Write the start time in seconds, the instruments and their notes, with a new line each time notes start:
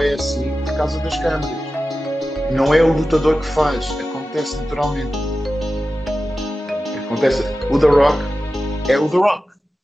Already playing: sub bass G#1, string section G#3 C4 D#4, fm electric piano G#3 C4 D#4 G#4
0.18 sub bass C#2, string section C#3 E3 C#4 G#4, fm electric piano C#4 D#4 E4 G#4, marimba C#5
0.66 fm electric piano C#4 D#4 E4 G#4, marimba D#5
1.11 sub bass G#1, fm electric piano C#4 D#4 E4 G#4, marimba F#5
1.42 fm electric piano C#4 D#4 E4 G#4
1.74 marimba E5
1.90 fm electric piano C#4 D#4 E4 G#4
2.05 marimba C#5
2.21 fm electric piano C#4 D#4 E4 G#4
2.35 sub bass E1, marimba C#5
2.66 sub bass F#1, fm electric piano A#3 C#4 F#4 A#4, string section A#3 F#4
3.13 fm electric piano A#3 C#4 F#4 A#4
3.58 sub bass F#1, fm electric piano A#3 C#4 F#4 A#4
3.89 fm electric piano A#3 C#4 F#4 A#4
4.37 fm electric piano A#3 C#4 F#4 A#4
4.52 sub bass E1
4.82 sub bass F#1, fm electric piano A#3 C#4 F#4 A#4
5.13 sub bass G#1, fm electric piano G#3 C4 D#4 G#4, string section G#3 C4 D#4
5.45 marimba C5
5.61 fm electric piano G#3 C4 D#4 G#4
6.06 sub bass F#1, fm electric piano G#3 C4 D#4 G#4, marimba D#5
6.37 fm electric piano G#3 C4 D#4 G#4
6.69 marimba D#5
6.85 fm electric piano G#3 C4 D#4 G#4
7.16 fm electric piano G#3 C4 D#4 G#4
7.30 sub bass F#1, marimba C5
7.61 sub bass G#1, marimba B4
7.92 marimba C5
8.09 fm electric piano G#3 C4 D#4 G#4
8.54 sub bass G#1, fm electric piano G#3 C4 D#4 G#4
8.85 fm electric piano G#3 C4 D#4 G#4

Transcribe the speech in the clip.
é assim por causa das câmaras. Okay. Não é o lutador que faz, acontece naturalmente. Já estou a perceber. Yeah. Acontece. O The Rock é o The Rock.